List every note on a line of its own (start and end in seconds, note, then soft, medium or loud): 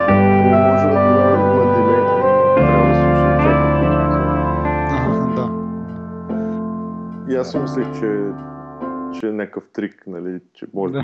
0.00 0.10 C4 medium
0.00 0.11 F4 medium
0.00 0.10 C5 medium
0.00 0.25 D5 medium
0.07 2.53 G1 medium
0.07 2.53 G2 medium
0.07 2.54 G2 medium
0.07 2.56 B2 medium
0.07 5.04 D3 medium
0.07 0.85 G3 medium
0.07 2.55 G3 medium
0.07 0.85 D4 medium
0.07 2.65 G4 medium
0.07 2.55 G4 medium
0.07 0.85 B4 medium
0.52 0.90 E5 medium
0.92 1.91 B3 medium
0.92 1.37 D5 medium
1.32 2.09 G3 medium
1.32 2.10 D4 medium
1.32 2.10 B4 medium
1.36 2.23 B4 medium
2.21 2.63 C5 medium
2.57 5.03 D2 medium
2.57 5.04 D2 medium
2.57 5.03 D3 medium
2.57 3.34 F3 medium
2.57 5.05 F3 medium
2.57 5.05 A3 medium
2.57 5.05 C4 medium
2.57 3.57 C4 medium
2.57 3.34 D4 medium
2.57 3.39 F4 medium
2.57 3.35 C5 medium
2.62 4.68 D5 medium
3.39 4.40 D4 medium
3.39 4.69 E4 medium
3.81 4.59 F3 medium
3.81 4.59 D4 medium
3.81 4.60 C5 medium
4.65 5.04 D4 medium
5.05 7.53 F1 soft
5.05 7.53 F2 medium
5.05 5.83 A3 medium
5.05 5.84 F4 medium
5.05 5.84 C5 medium
6.29 7.08 A3 medium
6.29 7.08 F4 soft
6.29 7.08 C5 medium
7.54 9.21 D2 soft
7.54 9.21 D3 medium
7.54 8.33 C4 medium
7.54 8.33 F4 medium
7.54 8.33 D5 medium
8.81 9.21 C4 medium
8.81 9.21 F4 soft
8.81 9.21 C5 medium